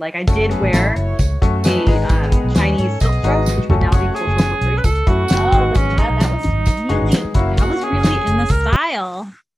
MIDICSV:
0, 0, Header, 1, 8, 480
1, 0, Start_track
1, 0, Tempo, 456969
1, 290, Time_signature, 4, 2, 24, 8
1, 9201, End_track
2, 0, Start_track
2, 0, Title_t, "Tenor saxophone"
2, 0, Program_c, 0, 66
2, 4130, Note_on_c, 0, 66, 87
2, 4358, Note_on_c, 0, 68, 102
2, 4374, Note_off_c, 0, 66, 0
2, 5018, Note_on_c, 0, 71, 69
2, 5034, Note_off_c, 0, 68, 0
2, 5087, Note_on_c, 0, 69, 91
2, 5103, Note_off_c, 0, 71, 0
2, 5333, Note_on_c, 0, 66, 99
2, 5348, Note_off_c, 0, 69, 0
2, 6058, Note_on_c, 0, 61, 86
2, 6073, Note_off_c, 0, 66, 0
2, 6289, Note_on_c, 0, 63, 85
2, 6305, Note_off_c, 0, 61, 0
2, 6529, Note_off_c, 0, 63, 0
2, 6545, Note_on_c, 0, 63, 76
2, 7696, Note_off_c, 0, 63, 0
2, 7994, Note_on_c, 0, 66, 82
2, 8234, Note_on_c, 0, 68, 99
2, 8250, Note_off_c, 0, 66, 0
2, 8939, Note_on_c, 0, 70, 96
2, 8955, Note_off_c, 0, 68, 0
2, 9188, Note_off_c, 0, 70, 0
2, 9201, End_track
3, 0, Start_track
3, 0, Title_t, "Horn section"
3, 0, Program_c, 1, 61
3, 528, Note_on_c, 1, 59, 80
3, 529, Note_on_c, 1, 71, 89
3, 531, Note_on_c, 1, 68, 77
3, 720, Note_off_c, 1, 59, 0
3, 721, Note_off_c, 1, 71, 0
3, 722, Note_off_c, 1, 68, 0
3, 766, Note_on_c, 1, 61, 75
3, 770, Note_on_c, 1, 69, 83
3, 778, Note_on_c, 1, 54, 81
3, 959, Note_off_c, 1, 61, 0
3, 961, Note_off_c, 1, 69, 0
3, 966, Note_off_c, 1, 54, 0
3, 1011, Note_on_c, 1, 66, 76
3, 1014, Note_on_c, 1, 57, 77
3, 1014, Note_on_c, 1, 73, 89
3, 1460, Note_off_c, 1, 66, 0
3, 1462, Note_off_c, 1, 57, 0
3, 1462, Note_off_c, 1, 73, 0
3, 1731, Note_on_c, 1, 56, 92
3, 1737, Note_on_c, 1, 63, 99
3, 1737, Note_on_c, 1, 71, 112
3, 2068, Note_off_c, 1, 56, 0
3, 2071, Note_off_c, 1, 63, 0
3, 2071, Note_off_c, 1, 71, 0
3, 2212, Note_on_c, 1, 59, 108
3, 2217, Note_on_c, 1, 51, 111
3, 2218, Note_on_c, 1, 68, 112
3, 2660, Note_off_c, 1, 59, 0
3, 2663, Note_off_c, 1, 51, 0
3, 2664, Note_off_c, 1, 68, 0
3, 2690, Note_on_c, 1, 56, 81
3, 2692, Note_on_c, 1, 63, 80
3, 2695, Note_on_c, 1, 71, 85
3, 2881, Note_off_c, 1, 56, 0
3, 2882, Note_off_c, 1, 63, 0
3, 2884, Note_off_c, 1, 71, 0
3, 2921, Note_on_c, 1, 69, 91
3, 2923, Note_on_c, 1, 61, 81
3, 2924, Note_on_c, 1, 73, 95
3, 3115, Note_off_c, 1, 69, 0
3, 3116, Note_off_c, 1, 61, 0
3, 3117, Note_off_c, 1, 73, 0
3, 3162, Note_on_c, 1, 59, 94
3, 3164, Note_on_c, 1, 68, 96
3, 3167, Note_on_c, 1, 75, 102
3, 3842, Note_off_c, 1, 59, 0
3, 3843, Note_off_c, 1, 68, 0
3, 3844, Note_off_c, 1, 75, 0
3, 9201, End_track
4, 0, Start_track
4, 0, Title_t, "Clean electric guitar"
4, 0, Program_c, 2, 27
4, 528, Note_on_c, 2, 61, 73
4, 702, Note_off_c, 2, 61, 0
4, 773, Note_on_c, 2, 64, 77
4, 1222, Note_off_c, 2, 64, 0
4, 1488, Note_on_c, 2, 66, 72
4, 1662, Note_off_c, 2, 66, 0
4, 1720, Note_on_c, 2, 61, 74
4, 1897, Note_off_c, 2, 61, 0
4, 1958, Note_on_c, 2, 63, 75
4, 2135, Note_off_c, 2, 63, 0
4, 2433, Note_on_c, 2, 59, 78
4, 2612, Note_off_c, 2, 59, 0
4, 2680, Note_on_c, 2, 61, 73
4, 3134, Note_off_c, 2, 61, 0
4, 3406, Note_on_c, 2, 63, 63
4, 3580, Note_off_c, 2, 63, 0
4, 3885, Note_on_c, 2, 61, 63
4, 4059, Note_off_c, 2, 61, 0
4, 4116, Note_on_c, 2, 66, 83
4, 4294, Note_off_c, 2, 66, 0
4, 4365, Note_on_c, 2, 61, 63
4, 4540, Note_off_c, 2, 61, 0
4, 4610, Note_on_c, 2, 61, 73
4, 5060, Note_off_c, 2, 61, 0
4, 5322, Note_on_c, 2, 64, 69
4, 5497, Note_off_c, 2, 64, 0
4, 5562, Note_on_c, 2, 66, 69
4, 6016, Note_off_c, 2, 66, 0
4, 6040, Note_on_c, 2, 68, 73
4, 6217, Note_off_c, 2, 68, 0
4, 6286, Note_on_c, 2, 63, 68
4, 6461, Note_off_c, 2, 63, 0
4, 6523, Note_on_c, 2, 63, 78
4, 6977, Note_off_c, 2, 63, 0
4, 7238, Note_on_c, 2, 66, 62
4, 7416, Note_off_c, 2, 66, 0
4, 7717, Note_on_c, 2, 64, 86
4, 7896, Note_off_c, 2, 64, 0
4, 7963, Note_on_c, 2, 66, 84
4, 8139, Note_off_c, 2, 66, 0
4, 8210, Note_on_c, 2, 61, 65
4, 8384, Note_off_c, 2, 61, 0
4, 8451, Note_on_c, 2, 61, 80
4, 8902, Note_off_c, 2, 61, 0
4, 9201, End_track
5, 0, Start_track
5, 0, Title_t, "Upright piano"
5, 0, Program_c, 3, 0
5, 290, Note_on_c, 3, 66, 75
5, 290, Note_on_c, 3, 69, 91
5, 291, Note_on_c, 3, 61, 74
5, 293, Note_on_c, 3, 57, 82
5, 863, Note_off_c, 3, 69, 0
5, 864, Note_off_c, 3, 61, 0
5, 864, Note_off_c, 3, 66, 0
5, 865, Note_off_c, 3, 57, 0
5, 1488, Note_on_c, 3, 57, 83
5, 1488, Note_on_c, 3, 61, 74
5, 1489, Note_on_c, 3, 66, 74
5, 1489, Note_on_c, 3, 69, 89
5, 1918, Note_off_c, 3, 57, 0
5, 1919, Note_off_c, 3, 61, 0
5, 1919, Note_off_c, 3, 66, 0
5, 1919, Note_off_c, 3, 69, 0
5, 1973, Note_on_c, 3, 63, 81
5, 1974, Note_on_c, 3, 56, 85
5, 1974, Note_on_c, 3, 59, 80
5, 1977, Note_on_c, 3, 68, 86
5, 2738, Note_off_c, 3, 56, 0
5, 2738, Note_off_c, 3, 59, 0
5, 2738, Note_off_c, 3, 63, 0
5, 2739, Note_off_c, 3, 68, 0
5, 3400, Note_on_c, 3, 56, 77
5, 3400, Note_on_c, 3, 59, 74
5, 3403, Note_on_c, 3, 63, 71
5, 3405, Note_on_c, 3, 66, 86
5, 3834, Note_off_c, 3, 56, 0
5, 3834, Note_off_c, 3, 59, 0
5, 3835, Note_off_c, 3, 63, 0
5, 3836, Note_off_c, 3, 66, 0
5, 3888, Note_on_c, 3, 61, 68
5, 3890, Note_on_c, 3, 66, 69
5, 3890, Note_on_c, 3, 69, 84
5, 3894, Note_on_c, 3, 57, 85
5, 4079, Note_off_c, 3, 61, 0
5, 4080, Note_off_c, 3, 66, 0
5, 4080, Note_off_c, 3, 69, 0
5, 4082, Note_off_c, 3, 57, 0
5, 4136, Note_on_c, 3, 57, 72
5, 4137, Note_on_c, 3, 66, 62
5, 4138, Note_on_c, 3, 61, 67
5, 4138, Note_on_c, 3, 73, 80
5, 4706, Note_off_c, 3, 57, 0
5, 4707, Note_off_c, 3, 61, 0
5, 4707, Note_off_c, 3, 66, 0
5, 4707, Note_off_c, 3, 73, 0
5, 5331, Note_on_c, 3, 66, 64
5, 5331, Note_on_c, 3, 69, 74
5, 5336, Note_on_c, 3, 57, 65
5, 5336, Note_on_c, 3, 61, 59
5, 5760, Note_off_c, 3, 66, 0
5, 5760, Note_off_c, 3, 69, 0
5, 5762, Note_off_c, 3, 61, 0
5, 5763, Note_off_c, 3, 57, 0
5, 5807, Note_on_c, 3, 68, 79
5, 5809, Note_on_c, 3, 58, 53
5, 5809, Note_on_c, 3, 63, 66
5, 5810, Note_on_c, 3, 56, 72
5, 5866, Note_off_c, 3, 58, 0
5, 5866, Note_on_c, 3, 59, 66
5, 6576, Note_off_c, 3, 68, 0
5, 6577, Note_off_c, 3, 56, 0
5, 6577, Note_off_c, 3, 63, 0
5, 6605, Note_off_c, 3, 59, 0
5, 7246, Note_on_c, 3, 56, 81
5, 7246, Note_on_c, 3, 63, 74
5, 7247, Note_on_c, 3, 59, 75
5, 7248, Note_on_c, 3, 68, 89
5, 7679, Note_off_c, 3, 56, 0
5, 7679, Note_off_c, 3, 59, 0
5, 7679, Note_off_c, 3, 63, 0
5, 7680, Note_off_c, 3, 68, 0
5, 7727, Note_on_c, 3, 64, 74
5, 7728, Note_on_c, 3, 58, 87
5, 7728, Note_on_c, 3, 66, 92
5, 7729, Note_on_c, 3, 61, 76
5, 8497, Note_off_c, 3, 64, 0
5, 8497, Note_off_c, 3, 66, 0
5, 8498, Note_off_c, 3, 58, 0
5, 8498, Note_off_c, 3, 61, 0
5, 9169, Note_on_c, 3, 58, 69
5, 9169, Note_on_c, 3, 61, 66
5, 9170, Note_on_c, 3, 64, 69
5, 9170, Note_on_c, 3, 66, 78
5, 9201, Note_off_c, 3, 58, 0
5, 9201, Note_off_c, 3, 61, 0
5, 9201, Note_off_c, 3, 64, 0
5, 9201, Note_off_c, 3, 66, 0
5, 9201, End_track
6, 0, Start_track
6, 0, Title_t, "Fingered electric bass"
6, 0, Program_c, 4, 33
6, 293, Note_on_c, 4, 30, 103
6, 556, Note_off_c, 4, 30, 0
6, 649, Note_on_c, 4, 33, 74
6, 737, Note_off_c, 4, 33, 0
6, 768, Note_on_c, 4, 33, 92
6, 945, Note_off_c, 4, 33, 0
6, 1009, Note_on_c, 4, 30, 84
6, 1185, Note_off_c, 4, 30, 0
6, 1253, Note_on_c, 4, 37, 86
6, 1428, Note_off_c, 4, 37, 0
6, 1496, Note_on_c, 4, 42, 87
6, 1846, Note_off_c, 4, 42, 0
6, 1966, Note_on_c, 4, 32, 97
6, 2143, Note_off_c, 4, 32, 0
6, 2203, Note_on_c, 4, 32, 106
6, 2469, Note_off_c, 4, 32, 0
6, 2566, Note_on_c, 4, 35, 76
6, 2654, Note_off_c, 4, 35, 0
6, 2688, Note_on_c, 4, 39, 86
6, 2864, Note_off_c, 4, 39, 0
6, 2928, Note_on_c, 4, 44, 93
6, 3104, Note_off_c, 4, 44, 0
6, 3163, Note_on_c, 4, 35, 77
6, 3341, Note_off_c, 4, 35, 0
6, 3395, Note_on_c, 4, 32, 82
6, 3752, Note_off_c, 4, 32, 0
6, 3875, Note_on_c, 4, 30, 88
6, 4056, Note_off_c, 4, 30, 0
6, 4124, Note_on_c, 4, 30, 89
6, 4301, Note_off_c, 4, 30, 0
6, 4487, Note_on_c, 4, 30, 87
6, 4752, Note_off_c, 4, 30, 0
6, 4846, Note_on_c, 4, 35, 83
6, 5023, Note_off_c, 4, 35, 0
6, 5090, Note_on_c, 4, 37, 84
6, 5265, Note_off_c, 4, 37, 0
6, 5330, Note_on_c, 4, 42, 78
6, 5506, Note_off_c, 4, 42, 0
6, 5575, Note_on_c, 4, 30, 81
6, 5749, Note_off_c, 4, 30, 0
6, 5807, Note_on_c, 4, 32, 79
6, 5984, Note_off_c, 4, 32, 0
6, 6048, Note_on_c, 4, 32, 98
6, 6313, Note_off_c, 4, 32, 0
6, 6406, Note_on_c, 4, 35, 80
6, 6672, Note_off_c, 4, 35, 0
6, 6775, Note_on_c, 4, 32, 82
6, 7038, Note_off_c, 4, 32, 0
6, 7244, Note_on_c, 4, 30, 76
6, 7334, Note_off_c, 4, 30, 0
6, 7373, Note_on_c, 4, 32, 76
6, 7460, Note_off_c, 4, 32, 0
6, 7722, Note_on_c, 4, 30, 86
6, 8078, Note_off_c, 4, 30, 0
6, 8324, Note_on_c, 4, 30, 78
6, 8592, Note_off_c, 4, 30, 0
6, 8691, Note_on_c, 4, 30, 73
6, 8867, Note_off_c, 4, 30, 0
6, 8929, Note_on_c, 4, 37, 86
6, 9107, Note_off_c, 4, 37, 0
6, 9169, Note_on_c, 4, 42, 91
6, 9201, Note_off_c, 4, 42, 0
6, 9201, End_track
7, 0, Start_track
7, 0, Title_t, "Muted fingered electric bass strokes"
7, 7611, Note_on_c, 9, 29, 44
7, 7716, Note_off_c, 9, 29, 0
7, 9201, End_track
8, 0, Start_track
8, 0, Title_t, "Drums"
8, 289, Note_on_c, 9, 42, 93
8, 291, Note_on_c, 9, 36, 110
8, 296, Note_on_c, 9, 54, 66
8, 394, Note_off_c, 9, 42, 0
8, 396, Note_off_c, 9, 36, 0
8, 401, Note_off_c, 9, 54, 0
8, 536, Note_on_c, 9, 42, 72
8, 641, Note_off_c, 9, 42, 0
8, 767, Note_on_c, 9, 42, 82
8, 777, Note_on_c, 9, 38, 103
8, 777, Note_on_c, 9, 54, 86
8, 872, Note_off_c, 9, 42, 0
8, 882, Note_off_c, 9, 38, 0
8, 882, Note_off_c, 9, 54, 0
8, 1011, Note_on_c, 9, 42, 53
8, 1116, Note_off_c, 9, 42, 0
8, 1247, Note_on_c, 9, 54, 66
8, 1253, Note_on_c, 9, 36, 82
8, 1261, Note_on_c, 9, 42, 84
8, 1352, Note_off_c, 9, 54, 0
8, 1358, Note_off_c, 9, 36, 0
8, 1366, Note_off_c, 9, 42, 0
8, 1492, Note_on_c, 9, 36, 82
8, 1501, Note_on_c, 9, 42, 79
8, 1597, Note_off_c, 9, 36, 0
8, 1606, Note_off_c, 9, 42, 0
8, 1721, Note_on_c, 9, 54, 105
8, 1733, Note_on_c, 9, 42, 99
8, 1743, Note_on_c, 9, 38, 110
8, 1826, Note_off_c, 9, 54, 0
8, 1839, Note_off_c, 9, 42, 0
8, 1848, Note_off_c, 9, 38, 0
8, 1958, Note_on_c, 9, 46, 52
8, 1963, Note_on_c, 9, 36, 85
8, 1972, Note_on_c, 9, 38, 35
8, 2063, Note_off_c, 9, 46, 0
8, 2068, Note_off_c, 9, 36, 0
8, 2077, Note_off_c, 9, 38, 0
8, 2198, Note_on_c, 9, 42, 93
8, 2202, Note_on_c, 9, 54, 65
8, 2205, Note_on_c, 9, 36, 109
8, 2303, Note_off_c, 9, 42, 0
8, 2307, Note_off_c, 9, 54, 0
8, 2310, Note_off_c, 9, 36, 0
8, 2337, Note_on_c, 9, 38, 32
8, 2437, Note_on_c, 9, 42, 69
8, 2439, Note_on_c, 9, 36, 89
8, 2442, Note_off_c, 9, 38, 0
8, 2542, Note_off_c, 9, 42, 0
8, 2544, Note_off_c, 9, 36, 0
8, 2675, Note_on_c, 9, 42, 79
8, 2684, Note_on_c, 9, 54, 87
8, 2685, Note_on_c, 9, 38, 116
8, 2780, Note_off_c, 9, 42, 0
8, 2789, Note_off_c, 9, 54, 0
8, 2790, Note_off_c, 9, 38, 0
8, 2923, Note_on_c, 9, 42, 55
8, 3029, Note_off_c, 9, 42, 0
8, 3153, Note_on_c, 9, 54, 68
8, 3165, Note_on_c, 9, 36, 74
8, 3167, Note_on_c, 9, 42, 89
8, 3258, Note_off_c, 9, 54, 0
8, 3270, Note_off_c, 9, 36, 0
8, 3272, Note_off_c, 9, 42, 0
8, 3283, Note_on_c, 9, 42, 43
8, 3388, Note_off_c, 9, 42, 0
8, 3403, Note_on_c, 9, 42, 74
8, 3508, Note_off_c, 9, 42, 0
8, 3637, Note_on_c, 9, 54, 96
8, 3650, Note_on_c, 9, 38, 54
8, 3742, Note_off_c, 9, 54, 0
8, 3755, Note_off_c, 9, 38, 0
8, 3762, Note_on_c, 9, 48, 53
8, 3867, Note_off_c, 9, 48, 0
8, 3883, Note_on_c, 9, 45, 78
8, 3988, Note_off_c, 9, 45, 0
8, 4006, Note_on_c, 9, 43, 88
8, 4111, Note_off_c, 9, 43, 0
8, 4118, Note_on_c, 9, 42, 92
8, 4121, Note_on_c, 9, 54, 65
8, 4123, Note_on_c, 9, 36, 104
8, 4223, Note_off_c, 9, 42, 0
8, 4226, Note_off_c, 9, 54, 0
8, 4228, Note_off_c, 9, 36, 0
8, 4371, Note_on_c, 9, 42, 67
8, 4476, Note_off_c, 9, 42, 0
8, 4604, Note_on_c, 9, 54, 76
8, 4608, Note_on_c, 9, 42, 77
8, 4618, Note_on_c, 9, 38, 109
8, 4709, Note_off_c, 9, 54, 0
8, 4713, Note_off_c, 9, 42, 0
8, 4723, Note_off_c, 9, 38, 0
8, 4848, Note_on_c, 9, 42, 58
8, 4953, Note_off_c, 9, 42, 0
8, 5082, Note_on_c, 9, 54, 67
8, 5084, Note_on_c, 9, 42, 92
8, 5086, Note_on_c, 9, 36, 73
8, 5187, Note_off_c, 9, 54, 0
8, 5189, Note_off_c, 9, 42, 0
8, 5191, Note_off_c, 9, 36, 0
8, 5200, Note_on_c, 9, 42, 40
8, 5305, Note_off_c, 9, 42, 0
8, 5324, Note_on_c, 9, 42, 73
8, 5326, Note_on_c, 9, 36, 82
8, 5429, Note_off_c, 9, 42, 0
8, 5431, Note_off_c, 9, 36, 0
8, 5549, Note_on_c, 9, 54, 93
8, 5566, Note_on_c, 9, 42, 96
8, 5576, Note_on_c, 9, 38, 98
8, 5654, Note_off_c, 9, 54, 0
8, 5671, Note_off_c, 9, 42, 0
8, 5681, Note_off_c, 9, 38, 0
8, 5801, Note_on_c, 9, 42, 68
8, 5804, Note_on_c, 9, 36, 86
8, 5906, Note_off_c, 9, 42, 0
8, 5909, Note_off_c, 9, 36, 0
8, 6035, Note_on_c, 9, 54, 63
8, 6043, Note_on_c, 9, 42, 95
8, 6047, Note_on_c, 9, 36, 104
8, 6140, Note_off_c, 9, 54, 0
8, 6148, Note_off_c, 9, 42, 0
8, 6152, Note_off_c, 9, 36, 0
8, 6185, Note_on_c, 9, 38, 34
8, 6279, Note_on_c, 9, 42, 69
8, 6283, Note_on_c, 9, 36, 92
8, 6290, Note_off_c, 9, 38, 0
8, 6385, Note_off_c, 9, 42, 0
8, 6388, Note_off_c, 9, 36, 0
8, 6517, Note_on_c, 9, 42, 83
8, 6524, Note_on_c, 9, 54, 87
8, 6527, Note_on_c, 9, 38, 104
8, 6622, Note_off_c, 9, 42, 0
8, 6629, Note_off_c, 9, 54, 0
8, 6632, Note_off_c, 9, 38, 0
8, 6757, Note_on_c, 9, 42, 60
8, 6862, Note_off_c, 9, 42, 0
8, 6991, Note_on_c, 9, 54, 67
8, 7005, Note_on_c, 9, 36, 73
8, 7006, Note_on_c, 9, 42, 90
8, 7096, Note_off_c, 9, 54, 0
8, 7110, Note_off_c, 9, 36, 0
8, 7111, Note_off_c, 9, 42, 0
8, 7112, Note_on_c, 9, 42, 41
8, 7217, Note_off_c, 9, 42, 0
8, 7240, Note_on_c, 9, 42, 76
8, 7345, Note_off_c, 9, 42, 0
8, 7476, Note_on_c, 9, 54, 106
8, 7478, Note_on_c, 9, 42, 98
8, 7488, Note_on_c, 9, 38, 109
8, 7581, Note_off_c, 9, 54, 0
8, 7583, Note_off_c, 9, 42, 0
8, 7593, Note_off_c, 9, 38, 0
8, 7715, Note_on_c, 9, 42, 67
8, 7721, Note_on_c, 9, 36, 80
8, 7729, Note_on_c, 9, 38, 35
8, 7820, Note_off_c, 9, 42, 0
8, 7826, Note_off_c, 9, 36, 0
8, 7834, Note_off_c, 9, 38, 0
8, 7956, Note_on_c, 9, 42, 88
8, 7964, Note_on_c, 9, 36, 107
8, 7964, Note_on_c, 9, 54, 63
8, 8061, Note_off_c, 9, 42, 0
8, 8069, Note_off_c, 9, 36, 0
8, 8069, Note_off_c, 9, 54, 0
8, 8209, Note_on_c, 9, 42, 73
8, 8314, Note_off_c, 9, 42, 0
8, 8439, Note_on_c, 9, 42, 80
8, 8449, Note_on_c, 9, 38, 109
8, 8453, Note_on_c, 9, 54, 86
8, 8544, Note_off_c, 9, 42, 0
8, 8554, Note_off_c, 9, 38, 0
8, 8558, Note_off_c, 9, 54, 0
8, 8686, Note_on_c, 9, 42, 61
8, 8791, Note_off_c, 9, 42, 0
8, 8915, Note_on_c, 9, 54, 64
8, 8928, Note_on_c, 9, 36, 75
8, 8932, Note_on_c, 9, 42, 90
8, 9020, Note_off_c, 9, 54, 0
8, 9033, Note_off_c, 9, 36, 0
8, 9037, Note_off_c, 9, 42, 0
8, 9042, Note_on_c, 9, 42, 41
8, 9147, Note_off_c, 9, 42, 0
8, 9167, Note_on_c, 9, 36, 82
8, 9168, Note_on_c, 9, 42, 72
8, 9201, Note_off_c, 9, 36, 0
8, 9201, Note_off_c, 9, 42, 0
8, 9201, End_track
0, 0, End_of_file